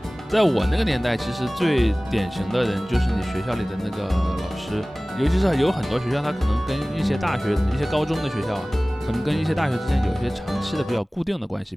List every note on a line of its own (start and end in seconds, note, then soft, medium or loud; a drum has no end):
0.02 0.58 D3 medium
0.02 0.40 D3 medium
0.02 0.42 A3 medium
0.02 0.42 B3 medium
0.02 0.16 D4 medium
0.02 0.42 F#4 medium
0.02 0.16 A4 medium
0.02 0.17 B4 medium
0.02 0.16 D5 medium
0.02 pandeiro medium
0.02 shaker medium
0.02 surdo medium
0.17 0.29 A4 soft
0.17 0.29 B4 soft
0.17 0.29 D5 soft
0.17 pandeiro soft
0.17 tamborim medium
0.17 shaker soft
0.30 0.59 E5 medium
0.30 muted cavaquinho stroke soft
0.30 pandeiro medium
0.30 tamborim medium
0.43 0.58 F#3 medium
0.43 0.84 A3 medium
0.43 0.85 B3 medium
0.43 0.85 F#4 medium
0.43 0.58 A4 medium
0.43 0.58 B4 medium
0.43 0.58 D5 medium
0.43 pandeiro medium
0.43 shaker medium
0.59 1.16 D3 medium
0.59 0.99 D3 loud
0.59 0.73 D4 medium
0.59 0.74 A4 medium
0.59 0.74 B4 medium
0.59 0.74 D5 medium
0.59 1.18 F#5 medium
0.59 pandeiro medium
0.59 shaker medium
0.59 surdo loud
0.76 0.87 A4 soft
0.76 0.88 B4 soft
0.76 0.88 D5 soft
0.76 pandeiro soft
0.76 tamborim medium
0.76 shaker soft
0.88 1.06 A3 medium
0.88 1.07 B3 medium
0.88 1.17 D4 soft
0.88 1.07 F#4 medium
0.88 1.17 A4 soft
0.88 1.17 B4 medium
0.88 1.18 D5 soft
0.88 pandeiro medium
0.88 tamborim medium
0.88 shaker medium
0.88 surdo medium
1.03 1.20 D3 medium
1.03 pandeiro medium
1.03 shaker medium
1.19 1.74 C#3 medium
1.19 1.57 C#3 loud
1.19 1.58 G3 medium
1.19 1.58 B3 medium
1.19 1.33 E4 medium
1.19 1.58 E4 medium
1.19 1.33 B4 medium
1.19 1.33 C#5 medium
1.19 1.49 D5 medium
1.19 1.33 G5 medium
1.19 pandeiro medium
1.19 tamborim medium
1.19 shaker medium
1.19 surdo medium
1.35 1.47 B4 soft
1.35 1.47 C#5 soft
1.35 1.47 G5 soft
1.35 pandeiro soft
1.35 shaker soft
1.47 1.60 C#5 medium
1.47 muted cavaquinho stroke soft
1.47 pandeiro medium
1.47 shaker medium
1.60 2.00 G3 medium
1.60 1.74 G3 medium
1.60 2.00 B3 medium
1.60 2.01 E4 medium
1.60 2.02 B4 medium
1.60 1.90 B4 medium
1.60 1.90 C#5 medium
1.60 1.90 G5 medium
1.60 pandeiro medium
1.60 tamborim medium
1.60 shaker medium
1.77 2.32 C#3 medium
1.77 2.02 C#3 medium
1.77 pandeiro medium
1.77 tamborim medium
1.77 shaker medium
1.77 surdo loud
1.93 2.05 B4 soft
1.93 2.05 C#5 soft
1.93 2.06 G5 soft
1.93 pandeiro soft
1.93 shaker soft
2.05 2.23 G3 soft
2.05 2.23 B3 medium
2.05 2.19 E4 medium
2.05 2.23 E4 medium
2.05 2.18 B4 medium
2.05 2.18 C#5 medium
2.05 2.17 G5 medium
2.05 pandeiro medium
2.18 2.31 C#3 medium
2.18 2.33 B4 soft
2.18 2.33 C#5 soft
2.18 2.33 G5 soft
2.18 pandeiro medium
2.18 tamborim medium
2.18 shaker medium
2.35 2.90 F#3 medium
2.35 2.72 F#3 medium
2.35 2.52 C#4 medium
2.35 2.53 E4 medium
2.35 2.49 F#4 medium
2.35 2.49 A#4 medium
2.35 2.53 A#4 medium
2.35 2.49 C#5 medium
2.35 2.49 E5 medium
2.35 pandeiro medium
2.35 shaker medium
2.35 surdo medium
2.51 2.62 A#4 soft
2.51 2.63 C#5 soft
2.51 2.62 E5 medium
2.51 pandeiro soft
2.51 tamborim medium
2.51 shaker soft
2.63 3.02 C#4 medium
2.63 3.02 E4 soft
2.63 3.03 A#4 medium
2.63 2.92 E5 medium
2.63 muted cavaquinho stroke soft
2.63 pandeiro medium
2.63 tamborim medium
2.76 2.90 C#3 medium
2.76 2.92 A#4 medium
2.76 2.91 C#5 medium
2.76 2.91 E5 medium
2.76 pandeiro medium
2.76 shaker medium
2.93 3.48 C#3 medium
2.93 3.30 F#3 loud
2.93 3.07 F#4 medium
2.93 3.07 A#4 medium
2.93 3.07 C#5 medium
2.93 3.08 E5 medium
2.93 3.23 F#5 medium
2.93 pandeiro medium
2.93 shaker medium
2.93 surdo loud
3.08 3.47 C#4 medium
3.08 3.47 E4 medium
3.08 3.47 A#4 medium
3.08 3.21 A#4 soft
3.08 3.21 C#5 soft
3.08 3.22 E5 soft
3.08 pandeiro soft
3.08 tamborim medium
3.08 shaker soft
3.21 3.49 F#4 soft
3.21 3.50 A#4 soft
3.21 3.50 C#5 soft
3.21 3.50 E5 medium
3.21 4.12 E5 medium
3.21 pandeiro medium
3.21 tamborim medium
3.21 shaker medium
3.34 3.50 C#3 medium
3.34 pandeiro medium
3.34 shaker medium
3.50 3.88 F#3 loud
3.50 4.07 F#3 medium
3.50 3.76 C#4 medium
3.50 3.76 E4 medium
3.50 3.64 F#4 medium
3.50 3.64 A#4 medium
3.50 3.76 A#4 medium
3.50 3.64 C#5 medium
3.50 3.63 E5 medium
3.50 pandeiro medium
3.50 tamborim medium
3.50 shaker medium
3.50 surdo medium
3.65 3.77 A#4 soft
3.65 3.77 C#5 soft
3.65 3.78 E5 soft
3.65 pandeiro soft
3.65 shaker soft
3.78 4.07 C#4 medium
3.78 4.07 E4 medium
3.78 4.07 A#4 medium
3.78 muted cavaquinho stroke soft
3.78 pandeiro medium
3.78 shaker medium
3.92 4.06 C#3 medium
3.92 4.22 A#4 medium
3.92 4.21 C#5 medium
3.92 4.21 E5 medium
3.92 pandeiro medium
3.92 tamborim medium
3.92 shaker medium
4.09 4.64 C#3 medium
4.09 4.34 F#3 medium
4.09 4.38 C#5 medium
4.09 pandeiro medium
4.09 tamborim medium
4.09 shaker medium
4.09 surdo loud
4.24 4.48 C#4 medium
4.24 4.49 E4 medium
4.24 4.49 A#4 medium
4.24 4.36 A#4 soft
4.24 4.36 C#5 soft
4.24 4.37 E5 soft
4.24 pandeiro soft
4.24 shaker soft
4.36 4.51 F#4 medium
4.36 4.51 A#4 medium
4.36 4.51 C#5 medium
4.36 4.98 D5 medium
4.36 4.50 E5 medium
4.36 pandeiro medium
4.36 shaker medium
4.50 4.64 D#3 medium
4.50 4.90 F#3 medium
4.50 4.91 E4 medium
4.50 4.66 A#4 soft
4.50 4.66 C#5 soft
4.50 4.65 E5 medium
4.50 pandeiro medium
4.50 tamborim medium
4.50 shaker medium
4.67 5.04 D3 medium
4.67 5.22 D3 medium
4.67 4.81 D4 medium
4.67 4.81 A4 medium
4.67 4.81 C#5 medium
4.67 4.81 F#5 medium
4.67 pandeiro medium
4.67 shaker medium
4.67 surdo medium
4.83 4.95 A4 soft
4.83 4.95 C#5 soft
4.83 4.95 F#5 soft
4.83 pandeiro soft
4.83 tamborim medium
4.83 shaker soft
4.95 5.50 E5 medium
4.95 muted cavaquinho stroke soft
4.95 pandeiro medium
4.95 tamborim medium
5.08 5.22 A2 medium
5.08 5.48 F#3 medium
5.08 5.49 C#4 medium
5.08 5.49 E4 medium
5.08 5.24 A4 medium
5.08 5.23 C#5 medium
5.08 5.23 F#5 medium
5.08 pandeiro medium
5.08 shaker medium
5.25 5.80 A2 soft
5.25 5.62 D3 loud
5.25 5.38 D4 medium
5.25 5.39 A4 medium
5.25 5.39 C#5 medium
5.25 5.39 F#5 medium
5.25 pandeiro medium
5.25 shaker medium
5.25 surdo loud
5.40 5.53 A4 soft
5.40 5.53 C#5 soft
5.40 5.53 F#5 soft
5.40 pandeiro soft
5.40 tamborim medium
5.40 shaker soft
5.53 5.70 F#3 medium
5.53 5.71 C#4 medium
5.53 5.82 D4 soft
5.53 5.71 E4 medium
5.53 5.82 A4 soft
5.53 5.82 C#5 medium
5.53 5.81 F#5 medium
5.53 5.82 F#5 soft
5.53 pandeiro medium
5.53 tamborim medium
5.53 shaker medium
5.66 5.83 A2 medium
5.66 pandeiro medium
5.66 shaker medium
5.83 6.20 D3 loud
5.83 6.38 D3 medium
5.83 6.10 A3 medium
5.83 6.11 B3 medium
5.83 5.97 D4 medium
5.83 6.11 F#4 medium
5.83 5.97 A4 medium
5.83 5.97 B4 medium
5.83 6.10 D5 medium
5.83 5.97 D5 medium
5.83 pandeiro medium
5.83 tamborim medium
5.83 shaker medium
5.83 surdo medium
5.98 6.10 A4 soft
5.98 6.11 B4 soft
5.98 6.11 D5 soft
5.98 pandeiro soft
5.98 shaker soft
6.11 6.41 B4 medium
6.11 muted cavaquinho stroke soft
6.11 pandeiro medium
6.23 6.38 F#3 medium
6.23 6.64 A3 medium
6.23 6.64 B3 medium
6.23 6.64 F#4 medium
6.23 6.54 A4 medium
6.23 6.54 B4 medium
6.23 6.54 D5 medium
6.23 pandeiro medium
6.23 tamborim medium
6.23 shaker medium
6.41 6.96 D3 medium
6.41 6.66 D3 medium
6.41 6.68 C#5 medium
6.41 pandeiro medium
6.41 tamborim medium
6.41 shaker medium
6.41 surdo loud
6.56 6.68 A4 soft
6.56 6.68 B4 soft
6.56 6.68 D5 soft
6.56 pandeiro soft
6.56 shaker soft
6.68 6.87 A3 medium
6.68 6.87 B3 medium
6.68 6.83 D4 medium
6.68 6.87 F#4 medium
6.68 6.83 A4 medium
6.68 6.82 B4 medium
6.68 7.29 D5 loud
6.68 6.82 D5 medium
6.68 pandeiro medium
6.68 shaker medium
6.82 6.96 A2 medium
6.82 6.98 A4 soft
6.82 6.98 B4 soft
6.82 6.97 D5 soft
6.82 pandeiro medium
6.82 tamborim medium
6.82 shaker medium
6.99 7.37 G2 medium
6.99 7.55 G3 medium
6.99 7.27 D4 medium
6.99 7.13 D4 medium
6.99 7.27 F#4 medium
6.99 7.13 G4 medium
6.99 7.27 B4 medium
6.99 7.14 B4 medium
6.99 7.14 F#5 medium
6.99 pandeiro medium
6.99 shaker medium
6.99 surdo medium
7.14 7.27 G4 soft
7.14 7.26 B4 soft
7.14 7.27 F#5 soft
7.14 pandeiro soft
7.14 tamborim medium
7.14 shaker soft
7.27 7.82 E5 medium
7.27 muted cavaquinho stroke soft
7.27 pandeiro medium
7.27 tamborim medium
7.27 shaker medium
7.39 7.54 D3 medium
7.39 7.81 D4 medium
7.39 7.81 F#4 medium
7.39 7.56 G4 medium
7.39 7.81 B4 medium
7.39 7.56 B4 medium
7.39 7.55 F#5 medium
7.39 pandeiro medium
7.39 shaker medium
7.56 7.94 G2 loud
7.56 8.13 D3 medium
7.56 7.71 D4 medium
7.56 7.71 G4 medium
7.56 7.71 B4 medium
7.56 7.71 F#5 medium
7.56 pandeiro medium
7.56 shaker medium
7.56 surdo loud
7.71 7.84 G4 soft
7.71 7.84 B4 soft
7.71 7.84 F#5 soft
7.71 pandeiro soft
7.71 tamborim medium
7.71 shaker soft
7.83 8.13 D4 soft
7.83 8.03 D4 medium
7.83 8.03 F#4 medium
7.83 8.13 G4 soft
7.83 8.14 B4 medium
7.83 8.03 B4 medium
7.83 8.13 F#5 medium
7.83 8.14 F#5 soft
7.83 pandeiro medium
7.83 tamborim medium
7.97 8.15 C#3 medium
7.97 pandeiro medium
7.97 shaker medium
8.14 8.52 D3 medium
8.14 8.71 D3 medium
8.14 8.43 A3 medium
8.14 8.43 C4 medium
8.14 8.29 D4 medium
8.14 8.43 F#4 medium
8.14 8.29 A4 medium
8.14 8.29 C5 medium
8.14 8.42 D5 medium
8.14 8.29 F#5 medium
8.14 pandeiro medium
8.14 tamborim medium
8.14 shaker medium
8.14 surdo medium
8.29 8.43 A4 soft
8.29 8.42 C5 soft
8.29 8.43 F#5 soft
8.29 pandeiro soft
8.29 shaker soft
8.42 8.71 B4 medium
8.42 muted cavaquinho stroke soft
8.42 pandeiro medium
8.42 shaker medium
8.55 8.70 A2 medium
8.55 8.97 A3 medium
8.55 8.97 C4 medium
8.55 8.97 F#4 medium
8.55 8.86 A4 medium
8.55 8.86 C5 medium
8.55 8.85 F#5 medium
8.55 pandeiro medium
8.55 tamborim medium
8.55 shaker medium
8.72 9.28 A2 medium
8.72 8.98 D3 medium
8.72 9.14 A4 medium
8.72 pandeiro medium
8.72 tamborim medium
8.72 shaker medium
8.72 surdo loud
8.88 9.00 A4 soft
8.88 9.01 C5 soft
8.88 9.02 F#5 medium
8.88 pandeiro soft
8.88 shaker soft
9.01 9.26 A3 medium
9.01 9.26 C4 medium
9.01 9.15 D4 medium
9.01 9.27 F#4 medium
9.01 9.15 A4 medium
9.01 9.14 C5 medium
9.01 9.13 F#5 medium
9.01 pandeiro medium
9.01 shaker medium
9.14 9.28 G#2 medium
9.14 9.30 A4 soft
9.14 9.29 C5 soft
9.14 9.29 F#5 soft
9.14 pandeiro medium
9.14 tamborim medium
9.14 shaker medium
9.30 9.68 G2 loud
9.30 9.87 G3 medium
9.30 9.59 D4 medium
9.30 9.45 D4 medium
9.30 9.59 F#4 medium
9.30 9.45 G4 medium
9.30 9.59 B4 medium
9.30 9.46 B4 medium
9.30 9.46 F#5 medium
9.30 pandeiro medium
9.30 shaker medium
9.30 surdo medium
9.46 9.59 G4 soft
9.46 9.59 B4 soft
9.46 9.60 F#5 medium
9.46 pandeiro soft
9.46 tamborim medium
9.46 shaker soft
9.58 9.88 E5 medium
9.58 muted cavaquinho stroke soft
9.58 pandeiro medium
9.58 tamborim medium
9.71 9.86 D3 medium
9.71 9.98 D4 medium
9.71 9.98 F#4 medium
9.71 9.88 G4 medium
9.71 9.99 B4 medium
9.71 9.88 B4 medium
9.71 9.87 F#5 medium
9.71 pandeiro medium
9.71 shaker medium
9.88 10.26 G2 loud
9.88 10.45 D3 medium
9.88 10.03 D4 medium
9.88 10.03 G4 medium
9.88 10.03 B4 medium
9.88 10.47 F#5 medium
9.88 10.04 F#5 medium
9.88 pandeiro medium
9.88 shaker medium
9.88 surdo loud
10.03 10.29 D4 medium
10.03 10.29 F#4 medium
10.03 10.16 G4 soft
10.03 10.29 B4 medium
10.03 10.17 B4 soft
10.03 10.17 F#5 soft
10.03 pandeiro soft
10.03 tamborim medium
10.03 shaker soft
10.16 10.46 D4 soft
10.16 10.46 G4 soft
10.16 10.46 B4 soft
10.16 10.46 F#5 medium
10.16 pandeiro medium
10.16 tamborim medium
10.30 10.46 D3 medium
10.30 10.70 D4 medium
10.30 10.71 E4 medium
10.30 10.71 B4 medium
10.30 pandeiro medium
10.30 shaker medium
10.47 10.84 G2 medium
10.47 10.98 G3 medium
10.47 10.61 D4 medium
10.47 10.61 G4 medium
10.47 10.61 B4 medium
10.47 10.55 D5 medium
10.47 10.61 E5 medium
10.47 pandeiro medium
10.47 tamborim medium
10.47 shaker medium
10.47 surdo medium
10.55 10.62 C#5 medium
10.62 10.75 G4 soft
10.62 10.75 B4 soft
10.62 10.77 D5 medium
10.62 10.75 E5 soft
10.62 pandeiro soft
10.62 shaker soft
10.75 10.98 D4 medium
10.75 10.98 E4 medium
10.75 10.98 B4 medium
10.75 10.80 C#5 medium
10.75 muted cavaquinho stroke soft
10.75 pandeiro medium
10.87 10.98 B2 medium
10.87 10.98 G4 medium
10.87 10.98 B4 medium
10.87 10.98 E5 medium
10.87 pandeiro medium
10.87 tamborim medium
10.87 shaker medium